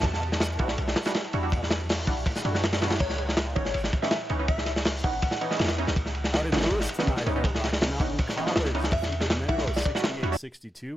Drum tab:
CC |--------------------------------|--------------------------------|x-------------------------------|--------------------------------|
RD |x---x---x-x-x---x---x-x-x-x-x---|x---x-x-----x-x-x---x---x-x-x-x-|x---x---x-x-x---x---x---x-x-x---|x---x-------x-x-x---x---xxx-x---|
HH |--------------------------------|--------o-----------------------|--------------------------------|--------o-----------------------|
SD |--o---o-o-----o---o-o-o-o-------|--o-o---o---------o---o-o-o-o-o-|--o---o-o-----o---o---o-o-------|--o-o-o-o---------o---o-ooo---o-|
BD |o-----------o-------------------|o-----------o---o---------------|o-----------o-------o-----------|o-----------o---o---------------|

CC |--------------------------------|--------------------------------|--------------------------------|
RD |x---x---x-x-xxxxx---x---x---x---|x---x-------x-x-x---x---x---x---|x---x---x-x-x---x---x---x-x-x---|
HH |--------------------------------|--------o-----------------------|--------------------------------|
SD |--o---o-o---oooo--o---o---o-----|--o-o-o-o---------o---o-o-o---o-|--o---o-o-----o---o---o-o-------|
BD |o-----------------------o-------|o-----------o---o---------------|o-----------o-------o-----------|